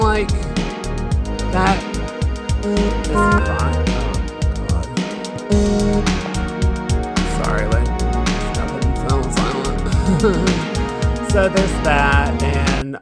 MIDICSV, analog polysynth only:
0, 0, Header, 1, 2, 480
1, 0, Start_track
1, 0, Key_signature, -6, "minor"
1, 0, Tempo, 550459
1, 971, Time_signature, 4, 2, 24, 8
1, 11176, End_track
2, 0, Start_track
2, 0, Title_t, "Analog polysynth"
2, 0, Program_c, 0, 90
2, 4813, Note_on_c, 0, 66, 72
2, 4814, Note_on_c, 0, 54, 77
2, 4814, Note_on_c, 0, 58, 71
2, 4814, Note_on_c, 0, 63, 72
2, 4814, Note_on_c, 0, 70, 85
2, 5143, Note_off_c, 0, 66, 0
2, 5144, Note_off_c, 0, 54, 0
2, 5144, Note_off_c, 0, 58, 0
2, 5144, Note_off_c, 0, 63, 0
2, 5144, Note_off_c, 0, 70, 0
2, 5173, Note_on_c, 0, 54, 83
2, 5173, Note_on_c, 0, 58, 79
2, 5173, Note_on_c, 0, 63, 76
2, 5173, Note_on_c, 0, 66, 77
2, 5173, Note_on_c, 0, 68, 92
2, 5503, Note_off_c, 0, 63, 0
2, 5503, Note_off_c, 0, 66, 0
2, 5503, Note_off_c, 0, 68, 0
2, 5504, Note_off_c, 0, 54, 0
2, 5504, Note_off_c, 0, 58, 0
2, 5532, Note_on_c, 0, 58, 90
2, 5533, Note_on_c, 0, 54, 99
2, 5533, Note_on_c, 0, 63, 89
2, 5533, Note_on_c, 0, 66, 93
2, 5533, Note_on_c, 0, 70, 107
2, 5983, Note_off_c, 0, 54, 0
2, 5983, Note_off_c, 0, 58, 0
2, 5983, Note_off_c, 0, 63, 0
2, 5983, Note_off_c, 0, 66, 0
2, 5983, Note_off_c, 0, 70, 0
2, 6011, Note_on_c, 0, 54, 79
2, 6011, Note_on_c, 0, 58, 74
2, 6011, Note_on_c, 0, 68, 84
2, 6012, Note_on_c, 0, 63, 72
2, 6012, Note_on_c, 0, 66, 69
2, 6342, Note_off_c, 0, 54, 0
2, 6342, Note_off_c, 0, 68, 0
2, 6343, Note_off_c, 0, 58, 0
2, 6343, Note_off_c, 0, 63, 0
2, 6343, Note_off_c, 0, 66, 0
2, 6372, Note_on_c, 0, 54, 79
2, 6372, Note_on_c, 0, 58, 72
2, 6372, Note_on_c, 0, 70, 89
2, 6373, Note_on_c, 0, 63, 76
2, 6373, Note_on_c, 0, 66, 73
2, 6703, Note_off_c, 0, 54, 0
2, 6703, Note_off_c, 0, 58, 0
2, 6703, Note_off_c, 0, 63, 0
2, 6703, Note_off_c, 0, 66, 0
2, 6703, Note_off_c, 0, 70, 0
2, 6731, Note_on_c, 0, 58, 70
2, 6731, Note_on_c, 0, 70, 82
2, 6732, Note_on_c, 0, 54, 76
2, 6732, Note_on_c, 0, 63, 72
2, 6732, Note_on_c, 0, 66, 71
2, 7063, Note_off_c, 0, 54, 0
2, 7063, Note_off_c, 0, 58, 0
2, 7063, Note_off_c, 0, 63, 0
2, 7063, Note_off_c, 0, 66, 0
2, 7063, Note_off_c, 0, 70, 0
2, 7092, Note_on_c, 0, 66, 73
2, 7092, Note_on_c, 0, 68, 95
2, 7093, Note_on_c, 0, 54, 82
2, 7093, Note_on_c, 0, 58, 74
2, 7093, Note_on_c, 0, 63, 73
2, 7423, Note_off_c, 0, 54, 0
2, 7423, Note_off_c, 0, 66, 0
2, 7423, Note_off_c, 0, 68, 0
2, 7424, Note_off_c, 0, 58, 0
2, 7424, Note_off_c, 0, 63, 0
2, 7451, Note_on_c, 0, 58, 90
2, 7452, Note_on_c, 0, 54, 94
2, 7452, Note_on_c, 0, 63, 90
2, 7452, Note_on_c, 0, 66, 93
2, 7452, Note_on_c, 0, 70, 107
2, 7903, Note_off_c, 0, 54, 0
2, 7903, Note_off_c, 0, 58, 0
2, 7903, Note_off_c, 0, 63, 0
2, 7903, Note_off_c, 0, 66, 0
2, 7903, Note_off_c, 0, 70, 0
2, 7932, Note_on_c, 0, 58, 72
2, 7932, Note_on_c, 0, 63, 73
2, 7932, Note_on_c, 0, 68, 90
2, 7933, Note_on_c, 0, 54, 81
2, 7933, Note_on_c, 0, 66, 75
2, 8263, Note_off_c, 0, 54, 0
2, 8263, Note_off_c, 0, 58, 0
2, 8263, Note_off_c, 0, 63, 0
2, 8263, Note_off_c, 0, 66, 0
2, 8263, Note_off_c, 0, 68, 0
2, 8292, Note_on_c, 0, 54, 80
2, 8292, Note_on_c, 0, 58, 74
2, 8292, Note_on_c, 0, 63, 70
2, 8292, Note_on_c, 0, 66, 72
2, 8292, Note_on_c, 0, 70, 89
2, 8623, Note_off_c, 0, 54, 0
2, 8623, Note_off_c, 0, 58, 0
2, 8623, Note_off_c, 0, 63, 0
2, 8623, Note_off_c, 0, 66, 0
2, 8623, Note_off_c, 0, 70, 0
2, 8651, Note_on_c, 0, 70, 87
2, 8652, Note_on_c, 0, 58, 76
2, 8652, Note_on_c, 0, 59, 73
2, 8652, Note_on_c, 0, 63, 71
2, 8652, Note_on_c, 0, 68, 71
2, 8983, Note_off_c, 0, 58, 0
2, 8983, Note_off_c, 0, 59, 0
2, 8983, Note_off_c, 0, 63, 0
2, 8983, Note_off_c, 0, 68, 0
2, 8983, Note_off_c, 0, 70, 0
2, 9011, Note_on_c, 0, 59, 78
2, 9011, Note_on_c, 0, 63, 74
2, 9011, Note_on_c, 0, 68, 77
2, 9011, Note_on_c, 0, 70, 92
2, 9012, Note_on_c, 0, 58, 83
2, 9343, Note_off_c, 0, 58, 0
2, 9343, Note_off_c, 0, 59, 0
2, 9343, Note_off_c, 0, 63, 0
2, 9343, Note_off_c, 0, 68, 0
2, 9343, Note_off_c, 0, 70, 0
2, 9372, Note_on_c, 0, 58, 100
2, 9372, Note_on_c, 0, 59, 90
2, 9372, Note_on_c, 0, 63, 90
2, 9372, Note_on_c, 0, 68, 94
2, 9372, Note_on_c, 0, 70, 108
2, 9823, Note_off_c, 0, 58, 0
2, 9823, Note_off_c, 0, 59, 0
2, 9823, Note_off_c, 0, 63, 0
2, 9823, Note_off_c, 0, 68, 0
2, 9823, Note_off_c, 0, 70, 0
2, 9852, Note_on_c, 0, 63, 74
2, 9853, Note_on_c, 0, 58, 81
2, 9853, Note_on_c, 0, 59, 72
2, 9853, Note_on_c, 0, 68, 76
2, 9853, Note_on_c, 0, 70, 91
2, 10183, Note_off_c, 0, 58, 0
2, 10183, Note_off_c, 0, 59, 0
2, 10183, Note_off_c, 0, 63, 0
2, 10183, Note_off_c, 0, 68, 0
2, 10183, Note_off_c, 0, 70, 0
2, 10212, Note_on_c, 0, 58, 82
2, 10212, Note_on_c, 0, 59, 73
2, 10212, Note_on_c, 0, 63, 72
2, 10212, Note_on_c, 0, 68, 71
2, 10213, Note_on_c, 0, 70, 90
2, 10543, Note_off_c, 0, 58, 0
2, 10543, Note_off_c, 0, 59, 0
2, 10543, Note_off_c, 0, 63, 0
2, 10543, Note_off_c, 0, 68, 0
2, 10544, Note_off_c, 0, 70, 0
2, 10572, Note_on_c, 0, 58, 78
2, 10572, Note_on_c, 0, 59, 71
2, 10572, Note_on_c, 0, 63, 71
2, 10572, Note_on_c, 0, 68, 73
2, 10573, Note_on_c, 0, 70, 88
2, 10903, Note_off_c, 0, 58, 0
2, 10903, Note_off_c, 0, 59, 0
2, 10903, Note_off_c, 0, 63, 0
2, 10903, Note_off_c, 0, 68, 0
2, 10903, Note_off_c, 0, 70, 0
2, 10931, Note_on_c, 0, 59, 77
2, 10932, Note_on_c, 0, 58, 85
2, 10932, Note_on_c, 0, 63, 75
2, 10932, Note_on_c, 0, 68, 76
2, 10932, Note_on_c, 0, 70, 90
2, 11176, Note_off_c, 0, 58, 0
2, 11176, Note_off_c, 0, 59, 0
2, 11176, Note_off_c, 0, 63, 0
2, 11176, Note_off_c, 0, 68, 0
2, 11176, Note_off_c, 0, 70, 0
2, 11176, End_track
0, 0, End_of_file